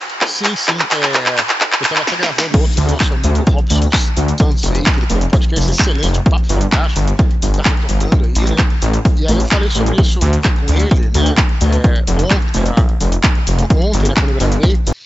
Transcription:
0.10 closed hi-hat
0.21 kick, clap, closed hi-hat
0.33 closed hi-hat
0.45 clap, open hi-hat
0.56 closed hi-hat
0.68 kick, clap, closed hi-hat
0.79 clap, closed hi-hat
0.91 clap, open hi-hat
1.03 clap, closed hi-hat
1.14 kick, clap, closed hi-hat
1.26 clap, closed hi-hat
1.38 clap, open hi-hat
1.49 clap, closed hi-hat
1.61 kick, clap, open hi-hat
1.72 clap, closed hi-hat
1.84 clap, open hi-hat
1.96 clap, closed hi-hat
2.07 snare
2.23 snare
2.38 snare
2.54 kick, closed hi-hat, crash, shaker
2.65 closed hi-hat
2.77 detuned saw bass D2, open hi-hat, shaker
2.89 closed hi-hat, shaker
3.00 kick, clap, closed hi-hat, shaker
3.12 closed hi-hat
3.24 detuned saw bass D2, open hi-hat, shaker
3.35 closed hi-hat, shaker
3.47 kick, closed hi-hat, shaker
3.58 closed hi-hat
3.70 detuned saw bass D2, open hi-hat, shaker
3.82 closed hi-hat, shaker
3.93 kick, clap, closed hi-hat, shaker
4.05 closed hi-hat
4.17 detuned saw bass D2, open hi-hat, shaker
4.28 closed hi-hat, shaker
4.40 kick, closed hi-hat, shaker
4.52 closed hi-hat
4.63 detuned saw bass F1, open hi-hat, shaker
4.75 closed hi-hat, shaker
4.86 kick, clap, closed hi-hat, shaker
4.98 closed hi-hat
5.10 detuned saw bass F1, open hi-hat, shaker
5.21 closed hi-hat, shaker
5.33 kick, open hi-hat, shaker
5.45 closed hi-hat
5.56 detuned saw bass F1, open hi-hat, shaker
5.68 closed hi-hat, shaker
5.79 kick, clap, closed hi-hat, shaker
5.91 closed hi-hat
6.03 detuned saw bass F1, open hi-hat, shaker
6.14 closed hi-hat, shaker
6.26 kick, closed hi-hat, shaker
6.38 closed hi-hat
6.49 detuned saw bass G1, open hi-hat, shaker
6.61 closed hi-hat, shaker
6.72 kick, clap, closed hi-hat, shaker
6.84 closed hi-hat
6.96 detuned saw bass G1, open hi-hat, shaker
7.07 closed hi-hat, shaker
7.19 kick, closed hi-hat, shaker
7.31 closed hi-hat
7.42 detuned saw bass G1, open hi-hat, shaker
7.54 closed hi-hat, shaker
7.65 kick, clap, closed hi-hat, shaker
7.77 closed hi-hat
7.89 detuned saw bass G1, open hi-hat, shaker
8.00 closed hi-hat, shaker
8.12 kick, closed hi-hat, shaker
8.24 closed hi-hat
8.35 detuned saw bass A1, open hi-hat, shaker
8.47 closed hi-hat, shaker
8.58 kick, clap, closed hi-hat, shaker
8.70 closed hi-hat
8.82 detuned saw bass A1, open hi-hat, shaker
8.94 closed hi-hat, shaker
9.05 kick, open hi-hat, shaker
9.17 closed hi-hat
9.28 detuned saw bass A1, open hi-hat, shaker
9.40 closed hi-hat, shaker
9.51 kick, clap, closed hi-hat, shaker
9.63 closed hi-hat
9.75 detuned saw bass A1, open hi-hat, shaker
9.86 closed hi-hat, shaker
9.98 kick, closed hi-hat, shaker
10.10 closed hi-hat
10.21 detuned saw bass D2, open hi-hat, shaker
10.33 closed hi-hat, shaker
10.44 kick, clap, closed hi-hat, shaker
10.56 closed hi-hat
10.68 detuned saw bass D2, open hi-hat, shaker
10.80 closed hi-hat, shaker
10.91 kick, closed hi-hat, shaker
11.03 closed hi-hat
11.14 detuned saw bass D2, open hi-hat, shaker
11.26 closed hi-hat, shaker
11.37 kick, clap, closed hi-hat, shaker
11.49 closed hi-hat
11.61 detuned saw bass D2, open hi-hat, shaker
11.73 closed hi-hat, shaker
11.84 kick, closed hi-hat, shaker
11.96 closed hi-hat
12.07 detuned saw bass F1, open hi-hat, shaker
12.19 closed hi-hat, shaker
12.30 kick, clap, closed hi-hat, shaker
12.42 closed hi-hat
12.54 detuned saw bass F1, open hi-hat, shaker
12.66 closed hi-hat, shaker
12.77 kick, open hi-hat, shaker
12.89 closed hi-hat
13.00 detuned saw bass F1, open hi-hat, shaker
13.12 closed hi-hat, shaker
13.23 kick, clap, closed hi-hat, shaker
13.35 closed hi-hat
13.47 detuned saw bass F1, open hi-hat, shaker
13.59 closed hi-hat, shaker
13.70 kick, closed hi-hat, shaker
13.82 closed hi-hat
13.93 detuned saw bass G1, open hi-hat, shaker
14.05 closed hi-hat, shaker
14.17 kick, clap, closed hi-hat, shaker
14.28 closed hi-hat
14.40 detuned saw bass G1, open hi-hat, shaker
14.52 closed hi-hat, shaker
14.63 kick, closed hi-hat, shaker
14.75 closed hi-hat
14.87 detuned saw bass G1, open hi-hat, shaker

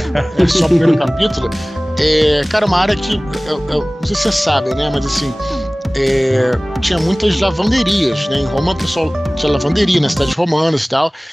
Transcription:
Already playing: soft synth lead A4
0.05 analog synth bass D2, mid tom
0.17 analog synth bass D2, soft synth lead B4
0.40 analog synth bass D2, kick
0.51 soft synth lead D5
0.62 analog synth bass D2, snare
0.85 analog synth bass D3, analog polysynth G3 A3 D4 G4, soft synth lead D5
1.07 analog synth bass E2, analog polysynth G3 C4 E4 G4, soft synth lead E5, kick
1.30 analog synth bass E2, kick
1.42 analog synth bass E2, soft synth lead C5
1.53 analog synth bass E2, snare
1.76 analog synth bass E2, soft synth lead C5
1.87 analog synth bass E2
1.98 analog synth bass E2, kick
2.21 analog synth bass E2, kick
2.44 analog synth bass E2, snare
2.67 analog synth bass E3, analog polysynth G3 C4 E4 G4, kick
2.89 analog synth bass G1, analog polysynth G3 B3 D4 G4, kick
3.12 analog synth bass G1, kick, mid tom
3.23 analog synth bass G1
3.35 analog synth bass G1, soft synth lead A4, snare
3.58 analog synth bass G1
3.69 analog synth bass G1, mid tom
3.80 analog synth bass G1, soft synth lead B4
4.03 analog synth bass G1, kick
4.15 soft synth lead D5
4.25 analog synth bass G1, snare
4.48 analog synth bass G2, analog polysynth G3 B3 D4 F#4, soft synth lead D5
4.71 analog synth bass A1, analog polysynth A3 C#4 G4, soft synth lead E5, kick
4.94 analog synth bass A1, kick, mid tom
5.05 analog synth bass A1, soft synth lead C#5
5.16 analog synth bass A1, snare
5.39 analog synth bass A1, soft synth lead C#5
5.50 analog synth bass A1, mid tom
5.62 analog synth bass A1
5.85 analog synth bass A1, kick
6.07 analog synth bass A1, snare
6.30 analog synth bass A2, analog polysynth A3 C#4 E4 G4
6.53 analog synth bass D2, analog polysynth G3 A3 D4 G4, kick
6.75 analog synth bass D2, kick, mid tom
6.87 analog synth bass D2
6.98 analog synth bass D2, soft synth lead A4, snare
7.21 analog synth bass D2
7.32 analog synth bass D2, mid tom
7.44 analog synth bass D2, soft synth lead B4
7.67 analog synth bass D2, kick
7.78 soft synth lead D5
7.89 analog synth bass D2, snare
8.12 analog synth bass D3, analog polysynth G3 A3 D4 G4, soft synth lead D5
8.35 analog synth bass E2, analog polysynth G3 C4 E4 G4, kick
8.57 analog synth bass E2, soft synth lead C5, kick
8.69 analog synth bass E2
8.80 analog synth bass E2, soft synth lead C5, snare
9.03 analog synth bass E2
9.14 analog synth bass E2, soft synth lead D5
9.25 analog synth bass D2, analog polysynth F#3 A3 D4 F#4, kick, high tom
9.48 analog synth bass D2, soft synth lead D5
9.60 mid tom
9.71 analog synth bass D2, mid tom
9.83 mid tom
9.94 analog synth bass D3, analog polysynth F#3 A3 D4 F#4, floor tom
10.05 floor tom
10.16 analog synth bass A1, string machine E3 A3 C4 G4, analog polysynth A3 C4 E4 G4, soft synth lead C5, kick, closed hi-hat, crash

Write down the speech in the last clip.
é só o primeiro capítulo. É, cara, uma área que, eu, eu, não sei se vocês sabem, né, mas assim, é, tinha muitas lavanderias, né? Em Roma, o pessoal tinha lavanderia nas cidades romanas e tal.